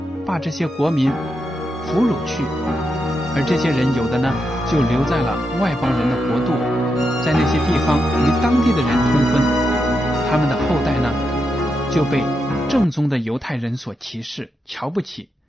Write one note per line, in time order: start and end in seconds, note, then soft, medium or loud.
0.00 0.88 F#2 medium
0.00 1.09 C#3 soft
0.00 0.15 F#3 soft
0.00 0.59 C#4 soft
0.00 0.86 C#4 soft
0.00 0.14 D#4 soft
0.00 0.15 F#4 soft
0.00 0.15 A#4 soft
0.00 0.39 C#5 soft
0.00 0.14 F#5 soft
0.15 1.07 C#4 soft
0.15 0.53 A#4 soft
0.39 0.77 C#5 soft
0.60 0.98 A#4 soft
0.60 1.03 D#5 medium
0.60 1.03 D#6 medium
0.86 1.07 C#4 soft
1.05 4.24 D#2 medium
1.05 2.64 D#2 medium
1.05 5.80 A#2 medium
1.05 2.64 D#3 medium
1.05 4.25 D#3 medium
1.05 4.31 F#3 medium
1.05 4.25 F#3 medium
1.05 5.80 A#3 medium
1.05 4.24 D#4 medium
1.05 5.80 A#4 medium
1.05 2.29 C#5 medium
1.05 1.45 F#5 medium
1.05 2.28 C#6 medium
1.05 4.01 D#6 medium
1.47 1.87 F5 medium
1.87 2.64 D#4 medium
1.87 2.64 F#4 medium
1.87 2.64 A#4 medium
1.87 2.28 D#5 medium
2.25 2.68 B4 medium
2.25 2.69 D#5 medium
2.25 2.67 B5 medium
2.66 4.24 D#2 medium
2.66 4.23 D#3 medium
2.66 4.25 A#4 medium
2.66 3.11 F#5 medium
2.66 4.28 A#5 loud
3.10 3.48 F5 medium
3.47 4.23 D#4 medium
3.47 4.24 F#4 soft
3.47 4.24 A#4 medium
3.47 3.88 D#5 medium
3.88 4.30 F#5 medium
4.26 5.78 A#1 medium
4.26 5.81 A#1 medium
4.26 5.79 A#2 medium
4.26 5.80 A#2 medium
4.26 5.79 F3 medium
4.26 5.83 F3 medium
4.26 5.84 F3 medium
4.26 5.80 D4 medium
4.26 5.81 D4 medium
4.26 5.07 G#4 medium
4.26 4.69 F5 medium
4.26 5.03 G#5 medium
4.26 5.80 D6 medium
4.67 5.07 D#5 medium
5.03 5.79 D4 medium
5.03 5.79 F4 medium
5.03 6.61 F4 medium
5.03 5.79 A#4 medium
5.03 5.42 D5 medium
5.03 6.57 F5 medium
5.43 5.82 D5 medium
5.82 7.31 B1 medium
5.82 7.31 B1 loud
5.82 7.32 B2 medium
5.82 7.31 B2 medium
5.82 10.57 D#3 medium
5.82 11.51 D#3 medium
5.82 8.89 F#3 medium
5.82 8.60 F#3 medium
5.82 7.17 B3 medium
5.82 7.31 B3 medium
5.82 10.57 D#4 medium
5.82 10.61 D#4 medium
5.82 8.85 F#4 medium
5.82 6.59 B4 medium
5.82 11.56 D#6 medium
6.57 7.31 B3 medium
6.57 7.31 D#4 medium
6.57 6.96 D#5 medium
6.62 7.32 F#4 medium
6.96 7.34 C#5 medium
6.96 7.36 F5 loud
6.96 7.32 F6 loud
7.33 8.86 D#2 loud
7.33 8.85 D#2 loud
7.33 8.86 D#2 medium
7.33 8.85 D#3 medium
7.33 8.86 A#3 medium
7.33 7.74 D#5 medium
7.33 8.51 D#5 loud
7.33 8.18 D#6 loud
7.72 8.11 F5 medium
8.09 8.86 A#3 medium
8.09 8.86 D#4 medium
8.09 8.86 F#4 medium
8.09 8.63 F#5 loud
8.19 8.27 F6 loud
8.26 8.34 D#6 loud
8.35 8.43 C#6 medium
8.41 8.50 D#6 medium
8.49 8.90 C#5 loud
8.49 8.89 C#6 loud
8.86 10.57 B1 medium
8.86 10.57 B1 loud
8.86 10.57 B2 loud
8.86 10.57 B2 medium
8.86 10.56 G#3 medium
8.86 10.61 B3 medium
8.86 12.84 G#4 medium
8.86 10.15 B4 loud
8.86 9.25 G#5 loud
8.86 10.11 B5 loud
8.90 12.84 G#3 medium
8.90 12.84 G#3 loud
9.26 9.68 D#5 medium
9.67 10.59 F#5 loud
9.71 10.57 G#3 medium
9.71 10.57 D#4 medium
9.71 10.57 G#4 medium
10.14 10.59 A#4 medium
10.14 10.61 A#5 medium
10.58 12.44 C#2 medium
10.58 12.84 C#2 medium
10.58 12.44 C#3 medium
10.58 12.84 C#3 medium
10.58 12.84 F3 medium
10.58 12.84 C#4 medium
10.58 12.84 F4 medium
10.58 12.84 G#4 medium
10.58 12.84 F5 medium
10.58 12.84 G#5 medium
11.55 12.84 C#3 medium
11.55 12.46 G#3 medium
11.55 12.46 F4 medium
11.55 12.46 G#4 medium
11.55 12.84 C#6 medium
12.49 12.84 C#2 medium
12.49 12.84 C#3 medium